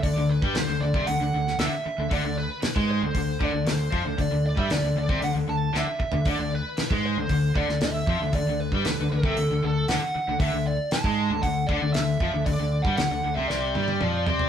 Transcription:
<<
  \new Staff \with { instrumentName = "Lead electric guitar" } { \time 4/4 \key d \mixolydian \tempo 4 = 116 d''8 b'8 c''8 d''8 fis''4 e''4 | d''8 b'4 c''4 d''8 c''4 | d''8 d''16 e''16 d''8 d''8 fis''8 a''8 e''4 | d''8 b'4 c''4 d''8 e''4 |
d''8 b'4 a'4 a'8 fis''4 | e''8 d''8 a''4 fis''8 d''8 e''4 | d''8. fis''16 fis''8. e''16 d''4. d''8 | }
  \new Staff \with { instrumentName = "Overdriven electric guitar" } { \clef bass \time 4/4 \key d \mixolydian d16 d8 g16 d16 d16 d16 c16 d16 d16 d8 d16 r8 d16 | d16 d8 r8 gis8 d16 d8 d16 d16 d8 f16 d16 | d16 d8 g16 d16 d16 d16 c16 d16 d16 d8 d16 r8 d16 | d16 d8 r8 gis8 d16 d8 d16 d16 d8 f16 d16 |
d16 d8 g16 d16 d16 d16 c16 d16 d16 d8 d16 r8 d16 | d16 d8 r8 gis8 d16 d8 d16 d16 d8 f16 d16 | d16 d8 g16 d16 d16 d16 c16 c8 g8 f8 c'8 | }
  \new Staff \with { instrumentName = "Overdriven electric guitar" } { \clef bass \time 4/4 \key d \mixolydian d16 d8 g16 d16 d16 d16 c16 d16 d16 d8 d16 r8 d16 | d16 d8 r8 gis8 d16 d8 d16 d16 d8 f16 d16 | d16 d8 g16 d16 d16 d16 c16 d16 d16 d8 d16 r8 d16 | d16 d8 r8 gis8 d16 d8 d16 d16 d8 f16 d16 |
d16 d8 g16 d16 d16 d16 c16 d16 d16 d8 d16 r8 d16 | d16 d8 r8 gis8 d16 d8 d16 d16 d8 f16 d16 | d16 d8 g16 d16 d16 d16 c16 c8 g8 f8 c'8 | }
  \new Staff \with { instrumentName = "Fingered electric bass" } { \clef bass \time 4/4 \key d \mixolydian d,16 d,8 g,16 d,16 d,16 d,16 c,16 d,16 d,16 d,8 d,16 r8 d,16 | d,16 d,8 r8 gis,8 d,16 d,8 d,16 d,16 d,8 f,16 d,16 | d,16 d,8 g,16 d,16 d,16 d,16 c,16 d,16 d,16 d,8 d,16 r8 d,16 | d,16 d,8 r8 gis,8 d,16 d,8 d,16 d,16 d,8 f,16 d,16 |
d,16 d,8 g,16 d,16 d,16 d,16 c,16 d,16 d,16 d,8 d,16 r8 d,16 | d,16 d,8 r8 gis,8 d,16 d,8 d,16 d,16 d,8 f,16 d,16 | d,16 d,8 g,16 d,16 d,16 d,16 c,16 c,8 g,8 f,8 c8 | }
  \new DrumStaff \with { instrumentName = "Drums" } \drummode { \time 4/4 <hho bd>8. bd16 <hho sn>8. bd16 hho8. sn16 <hho sn>4 | <hho bd>4 <hho sn>16 bd8. <hho bd>8 bd8 <hho sn>8 bd8 | <hho bd>8. bd16 <hho sn>8. bd16 hho4 sn8 bd16 tomfh16 | <hho bd>4 <hho sn>16 bd8. <hho bd>8 bd16 sn16 <hho sn>8 bd8 |
<hho bd>8. bd16 <hho sn>8. bd16 hho4 <hho sn>4 | <hho bd>4 <hho sn>16 bd8. <hho bd>8 bd8 <hho sn>8 bd8 | <hho bd>8. bd16 <hho sn>4 sn8 tommh16 tommh16 toml8 tomfh16 tomfh16 | }
>>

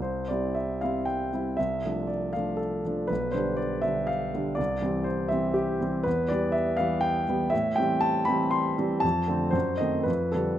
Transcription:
<<
  \new Staff \with { instrumentName = "Grand piano" } { \time 3/4 \key c \major \tempo 4 = 119 c''8 d''8 e''8 f''8 g''4 | e''4 d''8 f''8 a'4 | b'8 c''8 d''8 e''8 f''4 | d''4 c''8 e''8 g'4 |
b'8 d''8 e''8 f''8 g''4 | e''8 g''8 a''8 b''8 c'''4 | a''4 c''8 dis''8 b'8 a'8 | }
  \new Staff \with { instrumentName = "Grand piano" } { \clef bass \time 3/4 \key c \major c,8 <g c' e'>4 <g c' e'>4 <g c' e'>8 | c,8 <f a d'>4 <f a d'>4 <f a d'>8 | b,,8 <d g d'>4 <d g d'>4 <d g d'>8 | c,8 <e g c'>4 <e g c'>4 <e g c'>8 |
e,8 <e g b>4 <e g b>4 <e g b>8 | a,8 <e g c'>4 <e g c'>4 <e g c'>8 | f,8 <d a c'>8 fis,8 <dis a c'>8 f,8 <d g d'>8 | }
>>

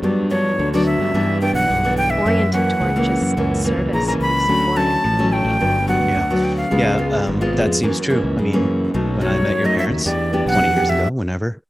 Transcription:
<<
  \new Staff \with { instrumentName = "Flute" } { \time 4/4 \key fis \phrygian \tempo 4 = 108 r8 cis''8. d''16 e''4 g''16 fis''8. g''16 e''16~ | e''8 fis''2 r8 ais''16 ais''16 b''8~ | b''8 a''4 g''4 fis''4 g''16 eis''16~ | eis''8. r2. r16 |
r8 cis''8. dis''16 e''8 d''8. fis''8. e''8 | }
  \new Staff \with { instrumentName = "Nylon-string guitar" } { \time 4/4 \key fis \phrygian << { <fis b d'>8 <fis b d'>8. <fis b d'>8. <e b d'>8 <e b d'>8. <e b d'>8. | <e ais cis'>16 r16 <e ais cis'>8. <e ais cis'>8. <e ais cis'>8 <e ais cis'>8. <e ais cis'>8. | <fis a cis'>16 r16 <fis a cis'>8 r16 <fis a cis'>8. <fis b d'>16 r16 <fis b d'>8. <fis b d'>8. | <gis b eis'>8 <gis b eis'>8. <gis b eis'>8. <e ais cis'>16 r16 <e ais cis'>8 r16 <e ais cis'>8. |
<fis a dis'>8 <fis a dis'>8. <fis a dis'>8. <b d' g'>8 <b d' g'>8. <b d' g'>8. | } \\ { g,4 d4 g,4 g,4 | fis,4 cis4 fis,4 cis4 | d4 a,4 g,4 d4 | cis4 gis,4 fis,4 cis4 |
b,4 fis,4 e4 b,4 | } >> }
  \new Staff \with { instrumentName = "Fingered electric bass" } { \clef bass \time 4/4 \key fis \phrygian g,4 d,8. g,16 g,8. b,,16 b,,4 | fis,4 cis,8. fis,16 cis,8. cis,16 ais,,8 cis,8 | d,4 a,,8. a,,16 g,,8. d,16 d,4 | cis,4 gis,,8. eis,16 fis,8. cis,16 fis,4 |
b,,4 fis,8. dis,16 e,8. b,,16 eis,4 | }
>>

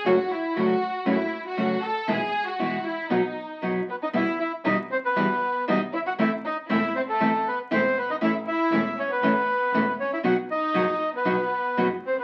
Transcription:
<<
  \new Staff \with { instrumentName = "Bandoneon" } { \time 4/4 \key b \mixolydian \tempo 4 = 118 r1 | r2. r8 b'16 dis''16 | \key e \minor e''8 e''8 dis''8 c''16 b'4~ b'16 dis''8 e''16 fis''16 | e''8 dis''8 e''8 c''16 a'8. b'8 c''8 b'16 dis''16 |
e''8 e''4 cis''16 b'4.~ b'16 cis''16 e''16 | fis''8 dis''4~ dis''16 b'4. r16 c''16 b'16 | }
  \new Staff \with { instrumentName = "Violin section" } { \time 4/4 \key b \mixolydian fis'8 e'8 fis'4 e'8. fis'8. a'8 | gis'8. fis'8. e'8 dis'4 r8 b16 dis'16 | \key e \minor e'8 e'8 dis'8 c'16 b4~ b16 dis'8 e'16 fis'16 | e'8 dis'8 e'8 c'16 a8. b8 c'8 b16 dis'16 |
e'8 e'4 cis'16 b4.~ b16 cis'16 e'16 | fis'8 dis'4~ dis'16 b4. r16 c'16 b16 | }
  \new Staff \with { instrumentName = "String section" } { \time 4/4 \key b \mixolydian <a cis' fis'>8 r8 <a cis' fis'>8 r8 <a cis' fis'>8 r8 <a cis' fis'>8 r8 | <gis b e'>8 r8 <gis b e'>8 r8 <fis b dis'>8 r8 <fis b dis'>8 r8 | \key e \minor r1 | r1 |
r1 | r1 | }
  \new Staff \with { instrumentName = "Nylon-string guitar" } { \time 4/4 \key b \mixolydian <cis fis a cis' fis'>8 r8 <cis fis a cis' fis'>8 r8 <cis fis a cis' fis'>8 r8 <cis fis a cis' fis'>8 r8 | <b, e gis b e'>8 r8 <b, e gis b e'>8 r8 <b, fis b dis' fis'>8 r8 <b, fis b dis' fis'>8 r8 | \key e \minor <b, e g b e'>8 r8 <b, e g b e'>8 r8 <b, e g b e'>8 r8 <b, e g b e'>8 r8 | <e a c' e'>8 r8 <e a c' e'>8 r8 <e a c' e'>8 r8 <e a c' e'>8 r8 |
<e a cis' e'>8 r8 <e a cis' e'>8 r8 <e a cis' e'>8 r8 <e a cis' e'>8 r8 | <b, fis b dis' fis'>8 r8 <b, fis b dis' fis'>8 r8 <b, fis b dis' fis'>8 r8 <b, fis b dis' fis'>8 r8 | }
  \new Staff \with { instrumentName = "Double bass" } { \clef bass \time 4/4 \key b \mixolydian fis,,8 r8 cis,8 r8 fis,,8 r8 cis,8 r8 | b,,8 r8 b,,8 r8 b,,8 r8 fis,,8 r8 | \key e \minor e,8 r8 b,,8 r8 e,8 r8 b,,8 g,,8 | a,,8 r8 e,,8 r8 a,,8 r8 e,,8 g,,8 |
a,,8 r8 e,,8 r8 a,,8 r8 e,,8 r8 | b,,8 r8 fis,,8 r8 b,,8 r8 fis,,8 a,,8 | }
>>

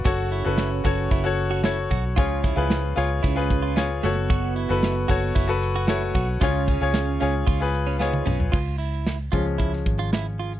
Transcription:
<<
  \new Staff \with { instrumentName = "Grand piano" } { \time 4/4 \key cis \phrygian \tempo 4 = 113 <fis' a' cis''>8 r16 <fis' a' b'>8 r16 <fis' a' cis''>8 r16 <fis' a' cis''>8 r16 <fis' a' cis''>8. r16 | <eis' gis' cis''>8 r16 <eis' gis' b'>8 r16 <eis' gis' cis''>8 r16 <eis' gis' b'>8 r16 <eis' gis' cis''>8 <fis' a' cis''>8~ | <fis' a' cis''>8 r16 <fis' a' b'>8 r16 <fis' a' cis''>8 r16 <fis' a' b'>8 r16 <fis' a' cis''>8. r16 | <eis' gis' cis''>8 r16 <eis' gis' cis''>8 r16 <eis' gis' cis''>8 r16 <eis' gis' b'>8 r16 <eis' gis' cis''>8. r16 |
r1 | }
  \new Staff \with { instrumentName = "Grand piano" } { \clef bass \time 4/4 \key cis \phrygian r1 | cis4. r2 r8 | r1 | cis4. r2 r8 |
r4. <eis gis cis'>2~ <eis gis cis'>8 | }
  \new Staff \with { instrumentName = "Clean electric guitar" } { \time 4/4 \key cis \phrygian fis'8 e'8. r16 fis'16 r16 e'16 r8 fis'16 e'16 r16 fis'16 r16 | eis'8 e'8. r16 eis'16 r16 e'16 r8 eis'16 cis'16 r16 a16 r16 | fis'8 e'8. r16 fis'16 r16 e'16 r8 fis'16 e'16 r16 fis'16 r16 | eis'8 cis'8. r16 cis'16 r16 eis'16 r8 cis'16 b16 r16 cis'16 r16 |
eis'8 e'8. r16 eis'16 r16 e'16 r8 eis'16 e'16 r16 eis'16 r16 | }
  \new Staff \with { instrumentName = "French horn section" } { \clef bass \time 4/4 \key cis \phrygian <cis cis'>2.~ <cis cis'>8 r8 | <eis eis'>4. r8 <cis cis'>4 r8 <b, b>8~ | <b, b>2~ <b, b>8 r8 <a, a>8 r8 | <cis cis'>2~ <cis cis'>8 r8 <gis, gis>8 r8 |
r1 | }
  \new Staff \with { instrumentName = "Fingered electric bass" } { \clef bass \time 4/4 \key cis \phrygian fis,,8. fis,,8. fis,,8 fis,,4. b,,8 | cis,8. cis,8. cis,8 cis,4. fis,,8~ | fis,,8. fis,,8. fis,,8 fis,,4. b,,8 | cis,8. cis,8. cis,8 cis,4. b,,8 |
cis,4. cis,4 gis,,4. | }
  \new DrumStaff \with { instrumentName = "Drums" } \drummode { \time 4/4 <hho hhp bd>8 <hho hhp>8 <hho hhp sn>8 <hho hhp bd>8 <hho hhp bd>8 <hho hhp>8 <hho hhp sn>8 <hho hhp bd>8 | <hho hhp bd>8 <hho hhp bd>8 <hho hhp sn>8 <hho hhp>8 <hho hhp bd>16 sn16 <hho hhp bd>8 <hho hhp sn>8 <hho hhp>8 | <hho hhp bd>8 <hho hhp>8 <hho hhp sn>8 <hho hhp bd>8 <hho hhp bd>8 <hho hhp>8 <hho hhp sn>8 <hho hhp bd>8 | <hho hhp bd>8 <hho hhp bd>8 <hho hhp sn>8 <hho hhp>8 <hho hhp bd>8 <hho hhp>8 sn16 tommh16 toml16 tomfh16 |
<cymc bd>8 hh16 hh16 sn8 <hh bd>16 hh16 <hh bd>16 <hh sn>16 <hh bd>16 hh16 sn8 hh16 hh16 | }
>>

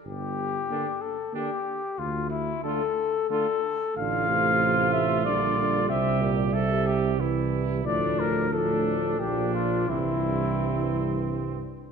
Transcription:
<<
  \new Staff \with { instrumentName = "Trumpet" } { \time 3/4 \key d \minor \tempo 4 = 92 g'4. a'8 g'4 | f'8 e'8 a'4 a'4 | \key c \mixolydian f''4. e''8 d''4 | e''8 r8 e''4 r4 |
d''8 bes'8 a'4 g'8 f'8 | e'2 r4 | }
  \new Staff \with { instrumentName = "Trumpet" } { \time 3/4 \key d \minor r4 d'4 d'4 | r4 f'4 f'4 | \key c \mixolydian f'2. | g'4 a'8 g'8 e'4 |
d'4 d'4 d'4 | c'2~ c'8 r8 | }
  \new Staff \with { instrumentName = "French horn" } { \clef bass \time 3/4 \key d \minor r4 bes4 bes4 | r4 a4 a4 | \key c \mixolydian a2 g4~ | g2 g4 |
f4 f4 f4 | e2~ e8 r8 | }
  \new Staff \with { instrumentName = "Trombone" } { \clef bass \time 3/4 \key d \minor r4 d4 d4 | r4 d4 d4 | \key c \mixolydian d8 c4. d8 d8 | c8 bes,8 c4 e4 |
a,4 a,4 bes,4 | g,2~ g,8 r8 | }
  \new Staff \with { instrumentName = "Tuba" } { \clef bass \time 3/4 \key d \minor g,,4 r2 | d,4 r2 | \key c \mixolydian a,,2 bes,,4 | c,2. |
d,2 bes,,4 | c,2~ c,8 r8 | }
>>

